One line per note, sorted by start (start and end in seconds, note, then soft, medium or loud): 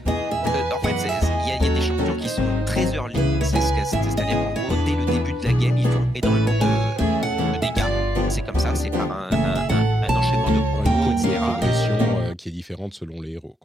0.05 0.67 E2 medium
0.05 0.27 E3 medium
0.05 0.27 G#3 medium
0.05 0.27 B3 medium
0.05 0.27 D#4 medium
0.05 0.28 G#4 medium
0.05 0.27 G#4 medium
0.05 0.31 D#5 medium
0.29 0.43 G#4 medium
0.29 0.45 E5 medium
0.44 0.55 E3 medium
0.44 0.55 G#3 medium
0.44 0.55 B3 medium
0.44 0.56 D#4 medium
0.44 0.56 G#4 medium
0.44 0.80 B4 medium
0.44 0.84 G#5 medium
0.82 1.15 F#2 medium
0.82 1.04 E3 medium
0.82 1.04 G#3 medium
0.82 1.04 B3 medium
0.82 1.04 D#4 medium
0.82 1.05 G#4 medium
0.82 1.09 B4 medium
0.82 1.09 F#5 medium
1.08 1.21 G#4 medium
1.08 1.22 E5 medium
1.21 1.54 E2 medium
1.21 1.32 E3 medium
1.21 1.32 G#3 medium
1.21 1.33 B3 medium
1.21 1.33 D#4 medium
1.21 1.57 G#4 medium
1.21 1.33 G#4 medium
1.21 1.58 D#5 medium
1.59 2.21 D#2 medium
1.59 1.81 D#3 medium
1.59 1.81 F#3 medium
1.59 1.81 C#4 medium
1.59 1.81 D#4 medium
1.59 2.19 F#4 medium
1.59 1.81 A4 medium
1.59 2.25 C#5 medium
1.98 2.10 D#3 medium
1.98 2.10 F#3 medium
1.98 2.10 C#4 medium
1.98 2.10 D#4 medium
1.98 2.10 A4 medium
2.23 2.96 D#4 medium
2.23 2.97 C5 medium
2.37 2.99 G#1 medium
2.37 2.58 D#3 medium
2.37 2.58 F#3 medium
2.37 2.58 C4 medium
2.37 2.58 D#4 medium
2.37 2.59 G#4 medium
2.75 2.87 D#3 medium
2.75 2.87 F#3 medium
2.75 2.87 C4 medium
2.75 2.87 D#4 medium
2.75 2.87 G#4 medium
3.14 3.76 C#2 medium
3.14 3.35 C#3 medium
3.14 3.35 E3 medium
3.14 3.35 G#3 medium
3.14 3.35 B3 medium
3.14 3.36 C#4 medium
3.14 3.36 E4 medium
3.14 3.38 E4 medium
3.14 3.35 G#4 medium
3.14 3.40 B4 medium
3.40 3.46 E4 medium
3.40 3.46 C#5 medium
3.52 3.64 C#3 medium
3.52 3.64 E3 medium
3.52 3.64 G#3 medium
3.52 3.64 B3 medium
3.52 3.64 C#4 medium
3.52 3.65 E4 medium
3.52 3.64 G#4 medium
3.52 3.90 B4 medium
3.52 3.92 G#5 medium
3.91 4.54 G#1 medium
3.91 4.12 C#3 medium
3.91 4.13 E3 medium
3.91 4.13 G#3 medium
3.91 4.13 B3 medium
3.91 4.13 C#4 medium
3.91 4.13 E4 medium
3.91 4.13 G#4 medium
3.91 3.99 E5 medium
4.16 4.30 B3 soft
4.16 4.30 C#4 soft
4.16 4.30 G#4 medium
4.16 4.54 G#4 medium
4.16 4.55 D#5 medium
4.30 4.41 C#3 medium
4.30 4.42 E3 medium
4.30 4.41 G#3 medium
4.30 4.42 B3 medium
4.30 4.42 C#4 medium
4.30 4.41 E4 medium
4.30 4.42 G#4 medium
4.55 4.68 E4 medium
4.55 4.70 C#5 medium
4.68 5.30 E2 medium
4.68 4.90 E3 medium
4.68 4.90 B3 medium
4.68 5.42 D4 medium
4.68 4.90 D4 medium
4.68 4.90 G#4 medium
4.68 4.90 B4 medium
4.68 5.43 B4 medium
5.07 5.18 E3 medium
5.07 5.18 B3 medium
5.07 5.19 D4 medium
5.07 5.19 G#4 medium
5.07 5.19 B4 medium
5.45 6.07 B1 medium
5.45 5.67 E3 medium
5.45 5.67 B3 medium
5.45 5.67 D4 medium
5.45 5.67 G#4 medium
5.45 5.67 B4 medium
5.69 5.83 B3 soft
5.69 5.83 D4 soft
5.69 5.84 G#4 medium
5.84 5.95 E3 medium
5.84 5.95 B3 medium
5.84 5.96 D4 medium
5.84 5.96 G#4 medium
5.84 5.96 B4 loud
6.22 6.84 A1 medium
6.22 6.44 C#3 medium
6.22 6.44 E3 medium
6.22 6.44 G#3 medium
6.22 6.44 A3 medium
6.22 6.44 C#4 medium
6.22 6.45 E4 medium
6.22 6.44 G#4 medium
6.22 6.45 A4 medium
6.22 6.45 B4 medium
6.47 6.60 E4 medium
6.47 6.62 C#5 medium
6.61 6.73 C#3 medium
6.61 6.73 E3 medium
6.61 6.73 G#3 medium
6.61 6.73 A3 medium
6.61 6.73 C#4 medium
6.61 6.73 E4 medium
6.61 6.73 G#4 medium
6.61 6.73 A4 medium
6.61 6.97 C#5 medium
6.61 6.98 G#5 medium
6.98 7.61 E2 medium
6.98 7.21 C#3 medium
6.98 7.21 E3 medium
6.98 7.21 G#3 medium
6.98 7.21 A3 medium
6.98 7.21 C#4 medium
6.98 7.21 E4 medium
6.98 7.21 G#4 medium
6.98 7.21 A4 medium
6.98 7.22 E5 medium
7.22 7.37 A3 soft
7.22 7.38 C#4 soft
7.22 7.38 G#4 medium
7.22 7.59 A4 medium
7.22 7.59 F#5 medium
7.38 7.49 C#3 medium
7.38 7.49 E3 medium
7.38 7.50 G#3 medium
7.38 7.50 A3 medium
7.38 7.50 C#4 medium
7.38 7.50 E4 medium
7.38 7.50 G#4 medium
7.38 7.50 A4 medium
7.62 7.69 G#4 medium
7.62 7.67 E5 medium
7.76 8.38 G1 medium
7.76 7.98 D3 medium
7.76 7.98 F3 medium
7.76 7.98 B3 medium
7.76 7.98 D4 medium
7.76 8.27 F4 medium
7.76 7.98 G4 medium
7.76 8.27 D5 medium
8.15 8.27 D3 medium
8.15 8.27 F3 medium
8.15 8.27 B3 medium
8.15 8.27 D4 medium
8.15 8.27 G4 medium
8.27 8.49 E4 medium
8.27 8.50 C#5 medium
8.53 9.15 D2 medium
8.53 8.75 D3 medium
8.53 8.75 F3 medium
8.53 8.75 B3 medium
8.53 8.75 D4 medium
8.53 8.76 G4 medium
8.79 8.93 B3 soft
8.79 8.92 D4 soft
8.79 8.92 G4 medium
8.94 9.04 D3 medium
8.94 9.04 F3 medium
8.94 9.04 B3 medium
8.94 9.04 D4 medium
8.94 9.05 G4 medium
9.30 9.61 F#1 medium
9.30 9.52 C#3 medium
9.30 9.52 E3 medium
9.30 9.52 F#3 medium
9.30 9.52 A3 medium
9.30 9.52 C#4 medium
9.30 9.52 E4 medium
9.30 9.52 F#4 medium
9.30 9.53 G#4 medium
9.30 9.52 A4 medium
9.30 9.54 E5 medium
9.55 9.68 G#4 medium
9.55 9.69 E5 medium
9.69 10.02 A1 medium
9.69 9.81 C#3 medium
9.69 9.81 E3 medium
9.69 9.80 F#3 medium
9.69 9.81 A3 medium
9.69 9.81 C#4 medium
9.69 9.81 E4 medium
9.69 9.81 F#4 medium
9.69 10.05 A4 medium
9.69 9.81 A4 medium
9.69 10.09 F#5 medium
10.07 10.40 B1 medium
10.07 10.29 C#3 medium
10.07 10.29 E3 medium
10.07 10.29 F#3 medium
10.07 10.29 A3 medium
10.07 10.29 C#4 medium
10.07 10.29 E4 medium
10.07 10.29 F#4 medium
10.07 10.29 A4 medium
10.07 10.80 C#5 medium
10.07 10.81 A5 medium
10.32 10.46 A3 soft
10.32 10.46 C#4 medium
10.32 10.46 F#4 medium
10.45 10.78 C#2 medium
10.45 10.58 C#3 medium
10.45 10.58 E3 medium
10.45 10.57 F#3 medium
10.45 10.58 A3 medium
10.45 10.58 C#4 medium
10.45 10.58 E4 medium
10.45 10.58 F#4 medium
10.45 10.58 A4 medium
10.84 11.46 D#2 medium
10.84 11.06 D#3 medium
10.84 11.06 A#3 medium
10.84 11.06 C#4 medium
10.84 11.06 G4 medium
10.84 11.06 A#4 medium
10.84 11.21 A#4 medium
10.84 11.21 G5 loud
11.22 11.34 D#3 medium
11.22 11.34 A#3 medium
11.22 11.34 C#4 medium
11.22 11.34 G4 medium
11.22 11.58 A#4 medium
11.22 11.35 A#4 medium
11.22 11.59 F5 medium
11.61 12.22 A#1 medium
11.61 11.82 D#3 medium
11.61 11.82 A#3 medium
11.61 11.83 C#4 medium
11.61 12.20 G4 medium
11.61 11.83 G4 medium
11.61 11.83 A#4 medium
11.61 12.20 D#5 medium
11.85 11.99 C#4 soft
11.85 11.99 G4 medium
11.85 11.99 A#4 medium
12.00 12.11 D#3 medium
12.00 12.11 A#3 medium
12.00 12.11 C#4 medium
12.00 12.11 G4 medium
12.00 12.11 A#4 medium